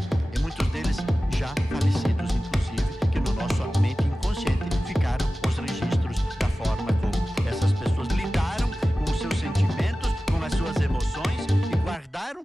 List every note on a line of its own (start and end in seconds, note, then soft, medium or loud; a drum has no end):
0.00 11.95 A4 medium
0.00 11.95 A5 medium
0.00 downlifter medium
0.00 shekere medium
0.11 kick loud
0.11 low woodblock soft
0.11 shekere soft
0.36 0.45 G1 loud
0.36 closed hi-hat medium
0.36 high woodblock medium
0.36 shekere medium
0.50 low woodblock soft
0.50 shekere medium
0.60 0.69 G1 medium
0.60 finger snap loud
0.60 kick loud
0.60 shekere soft
0.74 0.79 A#3 medium
0.84 0.93 G1 medium
0.84 0.87 G3 medium
0.84 closed hi-hat loud
0.84 low conga loud
0.84 low woodblock soft
0.84 shekere medium
0.98 1.04 F3 loud
0.98 high woodblock medium
0.98 shekere medium
1.08 1.13 F3 medium
1.08 kick loud
1.08 shekere soft
1.22 1.29 G1 loud
1.22 low woodblock soft
1.33 1.41 G1 medium
1.33 closed hi-hat loud
1.33 low conga medium
1.33 shekere medium
1.47 shekere medium
1.57 finger snap loud
1.57 kick loud
1.57 high woodblock medium
1.57 low woodblock soft
1.57 shekere soft
1.71 1.77 A#3 medium
1.71 1.77 D4 medium
1.71 1.77 G4 loud
1.81 1.90 G2 medium
1.81 1.89 A#3 medium
1.81 1.89 D4 medium
1.81 1.89 G4 medium
1.81 closed hi-hat medium
1.81 shekere medium
1.95 2.00 A#3 medium
1.95 low conga loud
1.95 low woodblock soft
1.95 shekere soft
2.05 2.08 G3 medium
2.05 kick loud
2.05 shekere soft
2.19 2.25 F3 loud
2.19 high woodblock medium
2.29 2.38 G1 loud
2.29 2.34 F3 medium
2.29 closed hi-hat loud
2.29 low woodblock soft
2.29 shekere medium
2.44 shekere medium
2.53 2.62 G1 medium
2.53 finger snap loud
2.53 kick loud
2.53 shekere soft
2.68 low woodblock soft
2.78 2.86 G1 medium
2.78 closed hi-hat medium
2.78 low conga loud
2.78 high woodblock medium
2.78 shekere loud
2.92 shekere medium
3.02 kick loud
3.02 low woodblock soft
3.02 shekere soft
3.16 3.22 G1 loud
3.16 3.21 A#3 medium
3.16 low conga medium
3.26 3.35 G1 medium
3.26 3.29 G3 medium
3.26 closed hi-hat loud
3.26 shekere loud
3.39 3.45 F3 loud
3.39 high woodblock medium
3.39 low woodblock soft
3.39 shekere medium
3.50 3.55 F3 medium
3.50 finger snap loud
3.50 kick loud
3.50 shekere soft
3.64 3.70 A#3 medium
3.64 3.70 D4 medium
3.64 3.70 G4 loud
3.74 3.83 G2 medium
3.74 3.82 A#3 medium
3.74 3.82 D4 medium
3.74 3.82 G4 medium
3.74 closed hi-hat loud
3.74 low woodblock soft
3.74 shekere medium
3.89 shekere medium
3.99 kick loud
3.99 high woodblock medium
3.99 shekere soft
4.13 low woodblock soft
4.23 4.32 G1 loud
4.23 closed hi-hat medium
4.23 shekere loud
4.37 4.42 A#3 medium
4.37 shekere medium
4.47 4.56 G1 medium
4.47 4.50 G3 medium
4.47 finger snap medium
4.47 kick loud
4.47 low woodblock soft
4.47 shekere soft
4.61 4.66 F3 loud
4.61 high woodblock medium
4.71 4.80 G1 medium
4.71 4.76 F3 medium
4.71 closed hi-hat loud
4.71 low conga loud
4.71 shekere loud
4.85 low woodblock soft
4.85 shekere medium
4.95 kick loud
4.95 shekere soft
5.10 5.16 G1 loud
5.20 5.28 F1 loud
5.20 closed hi-hat loud
5.20 low conga medium
5.20 high woodblock medium
5.20 low woodblock soft
5.20 shekere loud
5.34 shekere medium
5.44 finger snap medium
5.44 kick loud
5.44 shekere soft
5.58 5.63 A#3 medium
5.58 low woodblock soft
5.68 5.71 G3 medium
5.68 5.76 A#3 medium
5.68 5.76 D4 medium
5.68 5.76 G4 medium
5.68 closed hi-hat medium
5.68 shekere loud
5.82 5.87 F3 loud
5.82 low conga loud
5.82 high woodblock medium
5.82 shekere medium
5.92 5.97 F3 medium
5.92 kick loud
5.92 shekere soft
6.06 low woodblock soft
6.17 6.25 G1 loud
6.17 closed hi-hat medium
6.17 shekere medium
6.30 high woodblock medium
6.30 shekere medium
6.40 6.49 G1 medium
6.40 finger snap medium
6.40 kick loud
6.40 low woodblock soft
6.40 shekere soft
6.65 6.74 G1 medium
6.65 closed hi-hat medium
6.65 low conga medium
6.65 shekere medium
6.78 6.84 A#3 medium
6.78 low woodblock soft
6.78 shekere soft
6.89 6.92 G3 medium
6.89 kick loud
6.89 high woodblock medium
6.89 shekere soft
7.03 7.09 G1 medium
7.03 7.07 G3 medium
7.03 low conga medium
7.13 7.22 G1 medium
7.13 7.18 F3 medium
7.13 closed hi-hat medium
7.13 low woodblock soft
7.13 shekere medium
7.27 shekere medium
7.37 finger snap medium
7.37 kick loud
7.37 shekere soft
7.51 7.57 A#3 medium
7.51 7.57 D4 medium
7.51 7.57 G4 loud
7.51 high woodblock medium
7.51 low woodblock soft
7.61 7.70 G2 medium
7.61 7.70 A#3 medium
7.61 7.70 D4 medium
7.61 7.70 G4 medium
7.61 closed hi-hat medium
7.61 shekere medium
7.76 shekere soft
7.86 kick loud
7.86 low woodblock soft
7.86 shekere soft
8.00 8.05 A#3 medium
8.10 8.19 G1 loud
8.10 8.13 G3 medium
8.10 closed hi-hat medium
8.10 high woodblock medium
8.10 shekere medium
8.24 8.28 G3 medium
8.24 low woodblock soft
8.24 shekere soft
8.34 8.43 G1 medium
8.34 8.39 F3 medium
8.34 finger snap medium
8.34 kick loud
8.34 shekere soft
8.58 8.67 G1 medium
8.58 closed hi-hat medium
8.58 low conga medium
8.58 low woodblock soft
8.58 shekere medium
8.72 high woodblock medium
8.72 shekere medium
8.82 kick loud
8.82 shekere soft
8.97 9.03 G1 loud
8.97 low woodblock soft
9.07 9.15 G1 medium
9.07 closed hi-hat medium
9.07 low conga medium
9.07 shekere medium
9.21 9.26 A#3 medium
9.21 shekere medium
9.31 9.34 G3 medium
9.31 finger snap medium
9.31 kick loud
9.31 high woodblock medium
9.31 low woodblock soft
9.31 shekere soft
9.45 9.49 G3 medium
9.45 9.51 A#3 loud
9.45 9.51 D4 medium
9.45 9.51 G4 loud
9.55 9.64 G2 medium
9.55 9.60 F3 medium
9.55 9.63 A#3 medium
9.55 9.63 D4 medium
9.55 9.63 G4 medium
9.55 closed hi-hat medium
9.55 shekere medium
9.69 low conga medium
9.69 low woodblock soft
9.69 shekere medium
9.79 kick loud
9.79 shekere soft
9.94 high woodblock medium
10.03 10.12 G1 loud
10.03 closed hi-hat medium
10.03 low woodblock soft
10.03 shekere medium
10.17 shekere medium
10.28 10.36 G1 medium
10.28 finger snap medium
10.28 kick loud
10.28 shekere soft
10.42 10.47 A#3 medium
10.42 low woodblock soft
10.52 10.61 G1 medium
10.52 10.55 G3 medium
10.52 closed hi-hat medium
10.52 low conga medium
10.52 high woodblock medium
10.52 shekere medium
10.66 10.70 G3 medium
10.66 shekere soft
10.76 10.81 F3 medium
10.76 kick loud
10.76 low woodblock soft
10.76 shekere soft
10.90 10.96 G1 loud
10.90 low conga medium
11.00 11.09 G1 medium
11.00 closed hi-hat medium
11.00 shekere medium
11.14 high woodblock medium
11.14 low woodblock soft
11.14 shekere soft
11.25 finger snap medium
11.25 kick loud
11.25 shekere soft
11.39 11.44 A#3 medium
11.39 11.44 D4 medium
11.39 11.44 G4 loud
11.48 11.57 G2 medium
11.48 11.57 A#3 medium
11.48 11.57 D4 medium
11.48 11.57 G4 medium
11.48 closed hi-hat medium
11.48 low woodblock soft
11.48 shekere medium
11.63 11.68 A#3 medium
11.63 shekere soft
11.73 11.76 G3 medium
11.73 kick loud
11.73 high woodblock medium
11.73 shekere soft
11.87 11.91 G3 medium
11.87 low woodblock soft